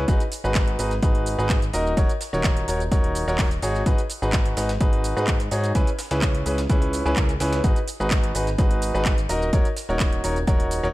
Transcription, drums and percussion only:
0.08 kick, closed hi-hat, shaker
0.20 closed hi-hat, shaker
0.32 closed hi-hat, open hi-hat, shaker
0.45 shaker
0.55 kick, snare, clap, closed hi-hat, shaker
0.68 closed hi-hat
0.79 closed hi-hat, open hi-hat, shaker
0.91 snare, closed hi-hat, shaker
1.02 kick, closed hi-hat, shaker
1.15 closed hi-hat
1.26 closed hi-hat, open hi-hat, shaker
1.39 shaker
1.49 kick, snare, clap, closed hi-hat, shaker
1.62 closed hi-hat, shaker
1.73 closed hi-hat, open hi-hat, shaker
1.87 shaker
1.97 kick, closed hi-hat, shaker
2.09 closed hi-hat, shaker
2.21 snare, closed hi-hat, open hi-hat, shaker
2.34 shaker
2.44 kick, snare, clap, closed hi-hat, shaker
2.57 closed hi-hat
2.68 closed hi-hat, open hi-hat, shaker
2.80 closed hi-hat, shaker
2.91 kick, closed hi-hat, shaker
3.04 closed hi-hat
3.15 closed hi-hat, open hi-hat, shaker
3.28 shaker
3.38 kick, snare, clap, closed hi-hat, open hi-hat, shaker
3.51 closed hi-hat, shaker
3.62 snare, closed hi-hat, open hi-hat, shaker
3.75 snare, shaker
3.86 kick, closed hi-hat, shaker
3.98 closed hi-hat, shaker
4.10 closed hi-hat, open hi-hat, shaker
4.23 shaker
4.33 kick, snare, clap, closed hi-hat, shaker
4.46 closed hi-hat
4.57 snare, closed hi-hat, open hi-hat, shaker
4.69 snare, closed hi-hat, shaker
4.81 kick, closed hi-hat, shaker
4.93 closed hi-hat
5.04 closed hi-hat, open hi-hat, shaker
5.17 shaker
5.27 kick, clap, closed hi-hat, shaker
5.40 closed hi-hat, shaker
5.51 open hi-hat, shaker
5.64 closed hi-hat, shaker
5.75 kick, closed hi-hat, shaker
5.87 closed hi-hat, shaker
5.99 snare, closed hi-hat, open hi-hat, shaker
6.11 snare, closed hi-hat, shaker
6.22 kick, snare, clap, closed hi-hat, shaker
6.35 closed hi-hat
6.46 closed hi-hat, open hi-hat, shaker
6.58 snare, closed hi-hat, shaker
6.69 kick, closed hi-hat, shaker
6.82 closed hi-hat
6.93 closed hi-hat, open hi-hat, shaker
7.06 shaker
7.16 kick, clap, closed hi-hat, shaker
7.29 closed hi-hat, shaker
7.40 snare, closed hi-hat, open hi-hat, shaker
7.53 snare, closed hi-hat, shaker
7.64 kick, closed hi-hat, shaker
7.76 closed hi-hat, shaker
7.88 closed hi-hat, open hi-hat, shaker
8.01 shaker
8.11 kick, snare, clap, closed hi-hat, shaker
8.24 closed hi-hat
8.35 closed hi-hat, open hi-hat, shaker
8.47 snare, closed hi-hat, shaker
8.58 kick, closed hi-hat, shaker
8.71 closed hi-hat
8.82 closed hi-hat, open hi-hat, shaker
8.95 shaker
9.05 kick, snare, clap, closed hi-hat, shaker
9.18 closed hi-hat, shaker
9.29 closed hi-hat, open hi-hat, shaker
9.42 shaker
9.53 kick, closed hi-hat, shaker
9.65 closed hi-hat, shaker
9.77 snare, closed hi-hat, open hi-hat, shaker
9.90 shaker
10.00 kick, snare, clap, closed hi-hat, shaker
10.12 closed hi-hat
10.24 closed hi-hat, open hi-hat, shaker
10.36 closed hi-hat, shaker
10.47 kick, closed hi-hat, shaker
10.60 closed hi-hat
10.71 closed hi-hat, open hi-hat, shaker
10.84 shaker

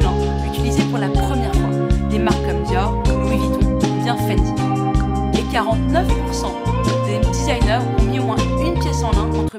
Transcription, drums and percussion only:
0.01 kick, closed hi-hat, shaker
0.19 snare, shaker
0.38 closed hi-hat
0.58 shaker
0.76 snare, closed hi-hat, shaker
0.96 closed hi-hat, shaker
1.15 kick, closed hi-hat, shaker
1.34 shaker
1.53 kick, closed hi-hat, shaker
1.72 shaker
1.90 kick, closed hi-hat, shaker
2.10 closed hi-hat, shaker
2.29 snare, closed hi-hat, shaker
2.49 shaker
2.67 closed hi-hat
2.85 shaker
3.05 kick, closed hi-hat, shaker
3.24 snare, shaker
3.42 closed hi-hat
3.61 kick, shaker
3.80 snare, closed hi-hat, shaker
4.00 shaker
4.19 closed hi-hat, shaker
4.37 kick, shaker
4.57 closed hi-hat, shaker
4.75 shaker
4.95 kick, closed hi-hat, shaker
5.15 shaker
5.33 snare, closed hi-hat, shaker
5.53 shaker
5.72 closed hi-hat
5.89 shaker
6.09 kick, closed hi-hat, shaker
6.27 shaker
6.47 closed hi-hat
6.65 shaker
6.84 snare, closed hi-hat, shaker
7.03 closed hi-hat, shaker
7.23 kick, closed hi-hat, shaker
7.41 shaker
7.60 kick, closed hi-hat, shaker
7.80 shaker
7.98 kick, closed hi-hat, shaker
8.20 shaker
8.36 snare, closed hi-hat, shaker
8.57 shaker
8.75 open hi-hat
8.93 shaker
9.13 kick, closed hi-hat, shaker
9.31 snare, shaker

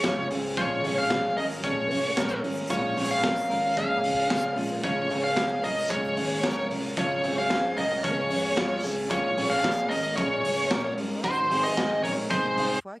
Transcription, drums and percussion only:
0.04 kick, snare, closed hi-hat
0.31 open hi-hat
0.57 kick, closed hi-hat
0.84 open hi-hat
1.10 kick, snare, closed hi-hat
1.37 open hi-hat
1.64 kick, closed hi-hat
1.91 open hi-hat
2.17 kick, snare, closed hi-hat
2.44 open hi-hat
2.70 kick, closed hi-hat
2.97 open hi-hat
3.24 kick, snare, closed hi-hat
3.51 open hi-hat
3.77 kick, closed hi-hat
4.04 open hi-hat
4.30 kick, snare, closed hi-hat
4.57 open hi-hat
4.84 kick, closed hi-hat
5.10 open hi-hat
5.36 kick, snare, closed hi-hat
5.64 open hi-hat
5.90 kick, closed hi-hat
6.17 open hi-hat
6.43 kick, snare, closed hi-hat
6.71 open hi-hat
6.97 kick, closed hi-hat
7.24 open hi-hat
7.50 kick, snare, closed hi-hat
7.78 open hi-hat
8.04 kick, closed hi-hat
8.31 open hi-hat
8.57 kick, snare, closed hi-hat
8.84 open hi-hat
9.11 kick, closed hi-hat
9.38 open hi-hat
9.64 kick, snare, closed hi-hat
9.91 open hi-hat
10.18 kick, closed hi-hat
10.45 open hi-hat
10.71 kick, snare, closed hi-hat
10.98 open hi-hat
11.24 kick, closed hi-hat
11.51 open hi-hat
11.77 kick, snare, closed hi-hat
12.05 open hi-hat
12.31 kick, closed hi-hat
12.57 open hi-hat

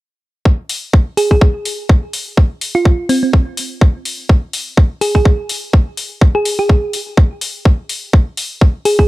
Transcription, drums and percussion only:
0.45 kick
0.69 open hi-hat
0.93 kick
1.17 open hi-hat
1.31 kick
1.41 kick
1.65 open hi-hat
1.89 kick
2.13 open hi-hat
2.37 kick
2.61 open hi-hat
2.85 kick
3.09 open hi-hat
3.33 kick
3.57 open hi-hat
3.81 kick
4.05 open hi-hat
4.29 kick
4.53 open hi-hat
4.77 kick
5.01 open hi-hat
5.15 kick
5.25 kick
5.49 open hi-hat
5.73 kick
5.97 open hi-hat
6.21 kick
6.45 open hi-hat
6.69 kick
6.93 open hi-hat
7.17 kick
7.41 open hi-hat
7.65 kick
7.89 open hi-hat
8.13 kick
8.37 open hi-hat
8.61 kick
8.85 open hi-hat
8.99 kick

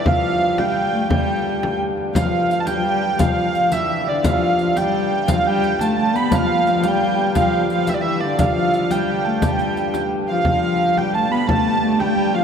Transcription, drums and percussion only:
0.06 frame drum
0.58 frame drum
1.10 frame drum
1.46 frame drum
1.63 frame drum
1.81 frame drum
1.97 frame drum
2.15 riq, frame drum
2.51 riq
2.67 riq, frame drum
3.19 riq, frame drum
3.55 riq
3.72 riq, frame drum
4.24 riq, frame drum
4.59 riq
4.77 riq, frame drum
5.28 riq, frame drum
5.63 riq, frame drum
5.79 riq, frame drum
5.97 frame drum
6.15 riq, frame drum
6.32 riq, frame drum
6.67 riq
6.83 riq, frame drum
7.35 riq, frame drum
7.70 riq
7.87 riq, frame drum
8.39 riq, frame drum
8.74 riq
8.91 riq, frame drum
9.42 riq, frame drum
9.59 riq
9.76 riq, frame drum
9.94 riq, frame drum
10.45 frame drum
10.97 frame drum
11.15 frame drum
11.49 frame drum
12.00 frame drum
12.17 frame drum

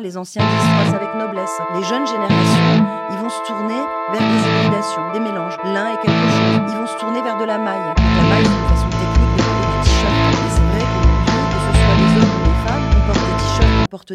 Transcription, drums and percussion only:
7.97 kick, ride
8.21 ride
8.45 snare, clap, ride
8.68 kick, ride
8.91 ride
9.15 kick, ride
9.38 snare, clap, ride
9.63 ride
9.86 kick, ride
10.09 ride
10.32 snare, clap, ride
10.56 kick, ride
10.80 ride
11.03 kick, ride
11.27 snare, clap, ride
11.51 ride
11.74 kick, ride
11.99 ride
12.21 snare, clap, ride
12.45 kick, ride
12.68 ride
12.92 kick, ride
13.14 snare, clap, ride
13.39 ride
13.62 kick, ride

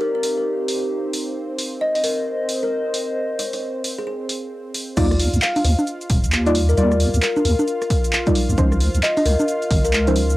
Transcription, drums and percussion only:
0.23 open hi-hat
0.68 open hi-hat
1.13 open hi-hat
1.59 open hi-hat
1.95 open hi-hat
2.04 open hi-hat
2.49 open hi-hat
2.94 open hi-hat
3.39 open hi-hat
3.53 open hi-hat
3.84 open hi-hat
4.29 open hi-hat
4.74 open hi-hat
4.97 kick, closed hi-hat, crash, shaker
5.11 cross-stick, shaker
5.19 open hi-hat
5.34 closed hi-hat, shaker
5.42 clap, shaker
5.56 open hi-hat, high conga, shaker
5.65 open hi-hat
5.79 high conga, shaker
5.87 closed hi-hat, shaker
6.01 closed hi-hat, shaker
6.10 kick, open hi-hat
6.24 closed hi-hat, shaker
6.32 clap, shaker
6.46 closed hi-hat, shaker
6.55 open hi-hat
6.69 shaker
6.77 closed hi-hat, shaker
6.92 cross-stick, shaker
7.00 open hi-hat
7.14 closed hi-hat, shaker
7.22 clap, shaker
7.37 high conga, shaker
7.45 open hi-hat
7.59 high conga, shaker
7.68 closed hi-hat, shaker
7.82 cross-stick, closed hi-hat, shaker
7.90 kick, open hi-hat
8.04 closed hi-hat, shaker
8.13 clap, shaker
8.27 kick, closed hi-hat, shaker
8.35 open hi-hat
8.49 shaker
8.58 kick, closed hi-hat, shaker
8.72 cross-stick, shaker
8.80 open hi-hat
8.95 closed hi-hat, shaker
9.03 clap, shaker
9.17 open hi-hat, high conga, shaker
9.26 open hi-hat
9.40 high conga, shaker
9.48 closed hi-hat, shaker
9.62 closed hi-hat, shaker
9.71 kick, open hi-hat
9.85 closed hi-hat, shaker
9.93 clap, shaker
10.07 closed hi-hat, shaker
10.16 open hi-hat
10.30 shaker

